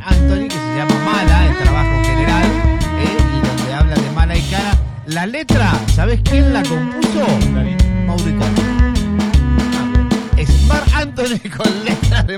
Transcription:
0.11 upright bass C#2, cello C#4, kick, closed hi-hat
0.50 cello D#4, closed hi-hat
0.89 snare, closed hi-hat
1.13 snare
1.27 upright bass C#2, closed hi-hat
1.51 cello F#4
1.65 upright bass G#1, cello E4, kick, closed hi-hat
2.04 closed hi-hat
2.27 snare
2.43 snare, closed hi-hat
2.64 kick
2.81 upright bass E2, cello D#4, closed hi-hat
3.04 snare
3.19 upright bass C#2, kick, closed hi-hat
3.43 snare
3.58 snare, closed hi-hat
3.81 kick
3.96 snare, closed hi-hat
4.19 kick
4.34 upright bass C#2, open hi-hat
4.58 snare
4.72 kick, closed hi-hat
5.11 closed hi-hat
5.49 upright bass G#1, snare, closed hi-hat
5.73 snare
5.88 upright bass G#1, closed hi-hat
6.26 upright bass C#2, cello C#4, kick, closed hi-hat
6.64 cello B3, closed hi-hat
7.02 cello G#3, snare, closed hi-hat
7.27 snare
7.41 upright bass C#2, closed hi-hat
7.65 cello F#3
7.79 upright bass G#1, kick, closed hi-hat
8.18 cello G#3, closed hi-hat
8.41 snare
8.56 cello B3, snare, closed hi-hat
8.79 kick
8.95 upright bass E2, cello G#3, closed hi-hat
9.19 snare
9.34 upright bass C#2, cello B3, kick, closed hi-hat
9.58 snare
9.72 snare, closed hi-hat
9.95 kick
10.11 snare, closed hi-hat
10.33 kick
10.49 upright bass C#2, open hi-hat
10.73 snare
10.87 kick, closed hi-hat
11.26 closed hi-hat
11.64 snare, closed hi-hat
11.89 snare
12.02 upright bass G#1, closed hi-hat

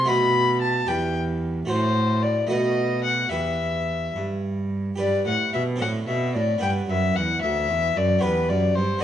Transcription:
Already playing: cello C3
0.04 harpsichord A3 F#4 D#5, violin B5
0.09 cello B2, harpsichord B2
0.61 violin A5
0.87 cello E2, harpsichord E2 G4 B4, violin G5
1.65 cello A2, harpsichord A3 F#4 C5, violin C5
1.70 harpsichord A2
2.23 violin D5
2.47 cello B2, harpsichord A3 F#4 B4, violin D#5
2.51 harpsichord B2
3.04 violin F#5
3.30 cello E2, harpsichord E2 G4 B4, violin E5
4.16 cello G2, harpsichord G2
4.96 harpsichord G2 G4 B4, cello G2, violin D5
5.25 harpsichord A2, cello A2, violin F#5
5.53 cello B2, harpsichord B2, violin E5
5.76 harpsichord C4 D4 A4
5.80 harpsichord A2, cello A2, violin F#5
6.08 cello B2, harpsichord B2, violin E5
6.35 harpsichord A2, cello A2, violin D5
6.58 cello G2, harpsichord G2 B3 D4 B4, violin G5
6.88 cello F#2, harpsichord F#2, violin E5
7.16 cello E2, harpsichord E2, violin F#5
7.42 cello D2, harpsichord D2, violin E5
7.69 harpsichord E2, cello E2
7.96 cello F#2, harpsichord F#2, violin D5
8.19 harpsichord B3 G4 B4, violin B4
8.23 cello E2, harpsichord E2
8.49 cello F#2, harpsichord F#2, violin D5
8.75 cello G2, harpsichord G2, violin C5
8.99 harpsichord B3 A4

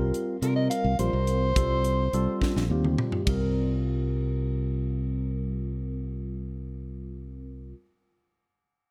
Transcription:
Already playing: fingered electric bass C2, tine electric piano G3 C4 F4 A#4
0.14 closed hi-hat
0.42 fingered electric bass C3, tine electric piano G3 C4 F4 A#4, soprano saxophone A#4, closed hi-hat
0.56 soprano saxophone D#5
0.70 soprano saxophone F5, closed hi-hat
0.84 fingered electric bass C2
0.99 fingered electric bass A#1, tine electric piano G3 C4 F4 A#4, soprano saxophone C5, closed hi-hat
1.13 fingered electric bass C2
1.27 closed hi-hat
1.56 fingered electric bass C2, tine electric piano G3 C4 F4 A4, kick, closed hi-hat
1.84 closed hi-hat
2.13 fingered electric bass C2, tine electric piano G3 C4 F4 A4, closed hi-hat
2.41 muted fingered electric bass stroke, kick, snare
2.56 fingered electric bass A#1, snare
2.70 fingered electric bass D#2, tine electric piano G3 C4 F4 G4
2.84 mid tom
2.98 mid tom
3.12 floor tom
3.25 fingered electric bass C2, tine electric piano G3 C4 F4 A#4, kick, ride bell

